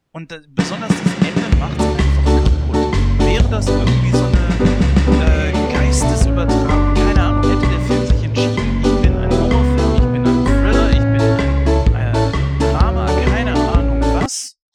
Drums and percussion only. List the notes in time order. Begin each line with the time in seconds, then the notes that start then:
0.59 snare
0.90 snare
1.06 snare
1.22 snare
1.36 snare
1.52 kick, crash
1.79 closed hi-hat
1.99 cross-stick, closed hi-hat
2.26 closed hi-hat
2.45 kick, closed hi-hat
2.74 closed hi-hat
2.93 cross-stick, closed hi-hat
3.20 closed hi-hat
3.40 kick, closed hi-hat
3.67 closed hi-hat
3.87 cross-stick, closed hi-hat
4.14 closed hi-hat
4.34 kick, snare
4.49 snare
4.65 snare
4.80 snare
4.96 snare
5.12 snare
5.27 kick, crash
5.54 closed hi-hat
5.75 cross-stick
6.02 closed hi-hat
6.21 kick
6.49 closed hi-hat
6.69 cross-stick
6.95 closed hi-hat
7.16 kick
7.43 closed hi-hat
7.63 cross-stick
7.91 closed hi-hat
8.10 kick
8.38 closed hi-hat
8.57 cross-stick
8.84 closed hi-hat
9.04 kick
9.31 closed hi-hat
9.51 cross-stick
9.78 closed hi-hat
9.98 kick
10.25 closed hi-hat
10.46 cross-stick
10.72 closed hi-hat
10.93 kick
11.19 closed hi-hat
11.39 cross-stick
11.66 closed hi-hat
11.87 kick
12.14 closed hi-hat
12.33 cross-stick
12.60 closed hi-hat
12.80 kick
13.07 closed hi-hat
13.27 cross-stick
13.55 closed hi-hat
13.75 kick
14.02 closed hi-hat
14.21 cross-stick